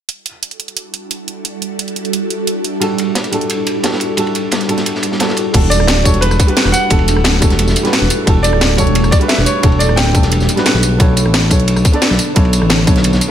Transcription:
0.09 ambient pad G3 D4 E4 F#4 A4, closed hi-hat
0.26 closed hi-hat
0.43 closed hi-hat
0.51 closed hi-hat
0.60 closed hi-hat
0.68 closed hi-hat
0.77 closed hi-hat
0.94 closed hi-hat
1.11 closed hi-hat
1.28 closed hi-hat
1.45 closed hi-hat
1.62 closed hi-hat
1.79 closed hi-hat
1.88 closed hi-hat
1.96 closed hi-hat
2.05 closed hi-hat
2.13 closed hi-hat
2.30 closed hi-hat
2.47 closed hi-hat
2.64 closed hi-hat
2.80 grand piano G3 D4 F#4 A4, closed hi-hat, ride
2.98 closed hi-hat, ride
3.15 snare, closed hi-hat, ride
3.24 closed hi-hat, ride
3.31 grand piano G3 D4 F#4 A4, closed hi-hat, ride
3.41 closed hi-hat
3.50 closed hi-hat, ride
3.67 closed hi-hat, ride
3.83 grand piano G3 D4 F#4 A4, snare, closed hi-hat, ride
3.92 snare
4.00 closed hi-hat, ride
4.17 grand piano G3 D4 F#4 A4, closed hi-hat, ride
4.27 ride
4.35 closed hi-hat, ride
4.51 snare, closed hi-hat, ride
4.61 snare, closed hi-hat
4.68 grand piano G3 D4 F#4 A4, closed hi-hat, ride
4.77 snare, closed hi-hat
4.86 closed hi-hat, ride
4.95 snare
5.03 closed hi-hat, ride
5.12 snare
5.20 grand piano G3 D4 F#4 A4, snare, closed hi-hat, ride
5.29 snare
5.36 closed hi-hat, ride
5.53 analog synth bass E1, grand piano G3 D4 F#4 A4, ambient pad A3 D4 E4 A4, kick, closed hi-hat, crash, ride
5.70 grand piano D5, closed hi-hat, ride, tambourine
5.80 analog synth bass D1, cross-stick
5.87 snare, closed hi-hat, ride
5.96 cross-stick, ride
6.04 analog synth bass E1, grand piano G3 D4 F#4 A4 C#5, kick, closed hi-hat, ride, tambourine
6.14 closed hi-hat
6.21 grand piano B4, closed hi-hat, ride
6.31 analog synth bass E1, cross-stick, tambourine
6.40 kick, closed hi-hat, ride, tambourine
6.47 grand piano G3 D4 F#4 B4, closed hi-hat
6.56 snare, closed hi-hat, ride
6.65 analog synth bass E1, cross-stick, snare
6.72 grand piano F#5, closed hi-hat, ride, tambourine
6.89 analog synth bass E1, grand piano G3 D4 F#4 A4, kick, closed hi-hat, ride
6.99 ride
7.08 closed hi-hat, ride, tambourine
7.16 analog synth bass D1, cross-stick
7.24 snare, closed hi-hat, ride
7.34 cross-stick, snare
7.41 analog synth bass E1, grand piano G3 D4 F#4 A4, kick, closed hi-hat, ride, tambourine
7.50 snare, closed hi-hat
7.59 closed hi-hat, ride
7.67 analog synth bass E1, snare, tambourine
7.76 closed hi-hat, ride, tambourine
7.83 grand piano G3 D4 F#4 B4, snare, closed hi-hat
7.93 snare, closed hi-hat, ride
8.02 analog synth bass E1, snare
8.10 closed hi-hat, ride, tambourine
8.26 analog synth bass E1, grand piano G3 D4 F#4 A4, kick, closed hi-hat, ride
8.43 grand piano D5, closed hi-hat, ride, tambourine
8.53 analog synth bass D1, cross-stick
8.61 snare, closed hi-hat, ride
8.70 cross-stick, ride
8.77 analog synth bass E1, grand piano G3 D4 F#4 A4 C#5, kick, closed hi-hat, ride, tambourine
8.87 closed hi-hat
8.95 closed hi-hat, ride
9.04 analog synth bass E1, cross-stick, tambourine
9.11 grand piano D5, kick, closed hi-hat, ride, tambourine
9.19 grand piano G3 D4 F#4 B4, closed hi-hat
9.28 grand piano E5, snare, closed hi-hat, ride
9.38 analog synth bass E1, cross-stick, snare
9.45 grand piano C#5, closed hi-hat, ride, tambourine
9.62 analog synth bass E1, grand piano G3 D4 F#4 A4, kick, closed hi-hat, ride
9.72 ride
9.79 grand piano D5, closed hi-hat, ride, tambourine
9.89 analog synth bass D1, cross-stick
9.96 grand piano G5, snare, closed hi-hat, ride
10.06 cross-stick, snare
10.13 analog synth bass E1, grand piano F#3 G3 D4 A4, kick, closed hi-hat, ride, tambourine
10.22 snare, closed hi-hat
10.32 closed hi-hat, ride
10.40 analog synth bass E1, snare, tambourine
10.49 closed hi-hat, ride, tambourine
10.56 grand piano G3 D4 F#4 B4, snare, closed hi-hat
10.66 snare, closed hi-hat, ride
10.74 analog synth bass B1, snare
10.83 closed hi-hat, ride, tambourine
10.98 analog synth bass B1, ambient pad D3, grand piano B3 D4 A4 C#5, kick, closed hi-hat, ride
11.17 closed hi-hat, ride, tambourine
11.25 analog synth bass A1, cross-stick
11.34 snare, closed hi-hat, ride
11.43 cross-stick, ride
11.50 analog synth bass B1, grand piano B3 D4 A4 C#5, kick, closed hi-hat, ride, tambourine
11.60 closed hi-hat
11.68 closed hi-hat, ride
11.76 analog synth bass B1, cross-stick, tambourine
11.85 kick, closed hi-hat, ride, tambourine
11.92 grand piano B3 D4 A4 D5, closed hi-hat
12.02 snare, closed hi-hat, ride
12.10 analog synth bass B1, cross-stick, snare
12.19 closed hi-hat, ride, tambourine
12.35 analog synth bass B1, grand piano B3 D4 A4 C#5, kick, closed hi-hat, ride
12.45 ride
12.53 closed hi-hat, ride, tambourine
12.62 analog synth bass A1, cross-stick
12.70 snare, closed hi-hat, ride
12.78 cross-stick, snare
12.86 analog synth bass B1, grand piano B3 D4 A4 C#5, kick, closed hi-hat, ride, tambourine
12.96 snare, closed hi-hat
13.04 closed hi-hat, ride
13.13 analog synth bass B1, snare, tambourine
13.21 closed hi-hat, ride, tambourine

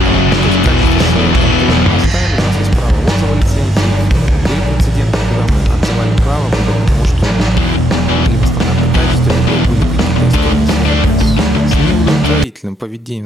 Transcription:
Already playing: picked electric bass F#1, overdriven electric guitar F#2 C#3 F#3
0.13 picked electric bass F#1, overdriven electric guitar F#2 C#3 F#3
0.31 picked electric bass F#1, overdriven electric guitar F#2 C#3 F#3, snare, crash
0.47 picked electric bass F#1, overdriven electric guitar F#2 C#3 F#3
0.64 picked electric bass E1, overdriven electric guitar E2 B2 E3, kick, crash
0.83 picked electric bass E1, overdriven electric guitar E2 B2 E3, kick
1.00 picked electric bass E1, overdriven electric guitar E2 B2 E3, snare, crash
1.16 picked electric bass E1, overdriven electric guitar E2 B2 E3
1.35 picked electric bass E1, overdriven electric guitar E2 B2 E3, kick, crash
1.51 picked electric bass E1, overdriven electric guitar E2 B2 E3
1.68 picked electric bass E1, overdriven electric guitar E2 B2 E3, snare
1.86 picked electric bass F#1, overdriven electric guitar E2 B2 E3, floor tom
2.03 picked electric bass G1, kick, crash
2.21 picked electric bass G1
2.38 picked electric bass G1, snare, open hi-hat
2.55 picked electric bass G1
2.72 picked electric bass B1, kick, open hi-hat
2.89 picked electric bass D2, kick
3.06 picked electric bass G1, snare, open hi-hat
3.24 picked electric bass G1
3.41 picked electric bass G1, kick, open hi-hat
3.59 picked electric bass G1
3.76 picked electric bass G1, snare, open hi-hat
3.92 picked electric bass G1
4.11 picked electric bass B1, kick, open hi-hat
4.28 picked electric bass D2, kick
4.45 picked electric bass G1, snare, open hi-hat
4.62 picked electric bass B1
4.79 picked electric bass A1, kick, open hi-hat
4.98 picked electric bass A1
5.13 picked electric bass A1, snare, open hi-hat
5.31 picked electric bass A1
5.47 picked electric bass C#2, kick, open hi-hat
5.66 picked electric bass E1, kick
5.83 picked electric bass A1, snare, open hi-hat
6.01 picked electric bass A1
6.17 picked electric bass A1, kick, open hi-hat
6.34 picked electric bass A1
6.52 picked electric bass A1, snare, open hi-hat
6.69 picked electric bass A1
6.87 picked electric bass C#2, kick, open hi-hat
7.05 picked electric bass E1, kick
7.21 picked electric bass A1, snare
7.39 picked electric bass A1, snare
7.56 picked electric bass E1, overdriven electric guitar E2 B2 E3, kick, open hi-hat
7.73 picked electric bass E1, overdriven electric guitar E2 B2
7.91 picked electric bass E1, overdriven electric guitar E2 B2, snare, open hi-hat
8.09 picked electric bass E1, overdriven electric guitar E2 B2 E3
8.25 picked electric bass G#1, overdriven electric guitar E2 B2, kick, open hi-hat
8.43 picked electric bass B1, overdriven electric guitar E2 B2, kick
8.60 picked electric bass E1, overdriven electric guitar E2 B2, snare, open hi-hat
8.77 picked electric bass E1, overdriven electric guitar E2 B2
8.94 picked electric bass E1, overdriven electric guitar E2 B2 E3, kick, open hi-hat
9.11 picked electric bass E1, overdriven electric guitar E2 B2
9.28 picked electric bass E1, overdriven electric guitar E2 B2, snare, open hi-hat
9.47 picked electric bass E1, overdriven electric guitar E2 B2 E3
9.64 picked electric bass G#1, overdriven electric guitar E2 B2, kick, open hi-hat
9.82 picked electric bass B1, overdriven electric guitar E2 B2, kick
9.99 picked electric bass E1, overdriven electric guitar E2 B2, snare, open hi-hat
10.16 picked electric bass E1, overdriven electric guitar E2 B2
10.34 picked electric bass D2, overdriven electric guitar D3 A3 D4, kick, open hi-hat
10.51 picked electric bass D2, overdriven electric guitar D3 A3
10.68 picked electric bass D2, overdriven electric guitar D3 A3, snare, open hi-hat
10.85 picked electric bass D2, overdriven electric guitar D3 A3 D4
11.03 picked electric bass F#2, overdriven electric guitar D3 A3, kick, open hi-hat
11.20 picked electric bass A1, overdriven electric guitar D3 A3, kick
11.37 picked electric bass D2, overdriven electric guitar D3 A3, snare, open hi-hat
11.55 picked electric bass D2, overdriven electric guitar D3 A3
11.71 picked electric bass D2, overdriven electric guitar D3 A3 D4, kick, open hi-hat
11.90 picked electric bass D2, overdriven electric guitar D3 A3
12.07 picked electric bass D2, overdriven electric guitar D3 A3, snare, open hi-hat
12.23 picked electric bass D2, overdriven electric guitar D3 A3 D4

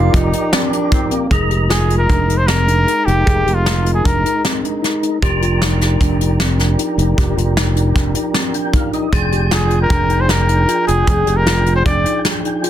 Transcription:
Already playing: tonewheel organ F3 G4 A#4 D5, tine electric piano D#4, alto saxophone F4
0.13 fingered electric bass F1, alto saxophone D#4, tine electric piano F4, kick, closed hi-hat
0.33 tine electric piano D#4, closed hi-hat
0.53 tine electric piano C4, alto saxophone D4, snare, closed hi-hat
0.72 tine electric piano D4, closed hi-hat
0.91 alto saxophone C4, tine electric piano D#4, kick, closed hi-hat
1.11 alto saxophone A#3, tine electric piano C4, closed hi-hat
1.31 fingered electric bass F1, tonewheel organ G#3 D#4 A#4, tine electric piano G#4, kick, closed hi-hat
1.50 tine electric piano G4, closed hi-hat
1.70 tine electric piano F4, trumpet G#4, snare, closed hi-hat
1.89 tine electric piano F4, closed hi-hat
1.98 trumpet A#4
2.09 fingered electric bass F1, tine electric piano D4, kick, closed hi-hat
2.28 tine electric piano D#4, closed hi-hat
2.37 trumpet C5
2.47 tine electric piano C4, trumpet A#4, snare, closed hi-hat
2.68 tine electric piano D4, closed hi-hat
2.87 tine electric piano D#4, closed hi-hat
3.05 fingered electric bass F1, tine electric piano D#4, trumpet G4, closed hi-hat
3.26 tine electric piano G#4, kick, closed hi-hat
3.46 fingered electric bass F1, tine electric piano G4, closed hi-hat
3.55 trumpet F4
3.66 tine electric piano F4, snare, closed hi-hat
3.85 tine electric piano F4, closed hi-hat
3.94 trumpet G#4
4.04 fingered electric bass F1, tine electric piano D4, trumpet A#4, kick, closed hi-hat
4.25 tine electric piano D#4, closed hi-hat
4.44 tine electric piano C4, snare, closed hi-hat
4.63 tine electric piano D4, closed hi-hat
4.82 tine electric piano D#4, snare, closed hi-hat
5.02 tine electric piano D#4, closed hi-hat
5.22 fingered electric bass F1, tonewheel organ F3 D4 G4 A#4, tine electric piano G4, kick, closed hi-hat
5.42 tine electric piano F4, closed hi-hat
5.62 tine electric piano D#4, snare, closed hi-hat
5.81 tine electric piano D#4, snare, closed hi-hat
6.01 fingered electric bass F1, tine electric piano D4, kick, closed hi-hat
6.20 tine electric piano D#4, closed hi-hat
6.40 tine electric piano C4, snare, closed hi-hat
6.59 tine electric piano D4, snare, closed hi-hat
6.79 tine electric piano D#4, closed hi-hat
6.98 fingered electric bass F1, tine electric piano D#4, closed hi-hat
7.17 fingered electric bass F1, tine electric piano G4, kick, closed hi-hat
7.37 fingered electric bass F1, tine electric piano F4, closed hi-hat
7.57 tine electric piano D#4, snare, closed hi-hat
7.76 tine electric piano D#4, closed hi-hat
7.95 fingered electric bass F1, tine electric piano D4, kick, snare, closed hi-hat
8.15 tine electric piano D#4, closed hi-hat
8.34 tine electric piano C4, snare, closed hi-hat
8.54 tine electric piano D4, tonewheel organ G5, closed hi-hat
8.73 tine electric piano D#4, tonewheel organ F5, kick, closed hi-hat
8.93 tine electric piano D#4, tonewheel organ D#5, closed hi-hat
9.13 fingered electric bass F1, tonewheel organ F3 D4 G#4 G5, tine electric piano G#4, kick, closed hi-hat
9.32 tine electric piano G4, closed hi-hat
9.51 tine electric piano F4, trumpet G#4, snare, closed hi-hat
9.70 tine electric piano F4, closed hi-hat
9.82 trumpet A#4
9.90 fingered electric bass F1, tine electric piano D4, kick, closed hi-hat
10.10 tine electric piano D#4, closed hi-hat
10.21 trumpet C5
10.29 tine electric piano D4, trumpet A#4, snare, closed hi-hat
10.49 tine electric piano D#4, closed hi-hat
10.68 tine electric piano F4, closed hi-hat
10.87 fingered electric bass F1, tine electric piano F4, trumpet G#4, closed hi-hat
11.07 fingered electric bass F1, tine electric piano G#4, kick, closed hi-hat
11.27 fingered electric bass F1, tine electric piano G4, closed hi-hat
11.37 trumpet A#4
11.46 tine electric piano F4, snare, closed hi-hat
11.66 tine electric piano F4, closed hi-hat
11.76 trumpet C5
11.86 tine electric piano D4, trumpet D5, kick, closed hi-hat
12.05 tine electric piano D#4, closed hi-hat
12.25 tine electric piano D4, snare, closed hi-hat
12.44 tine electric piano D#4, closed hi-hat
12.63 tine electric piano F4, closed hi-hat

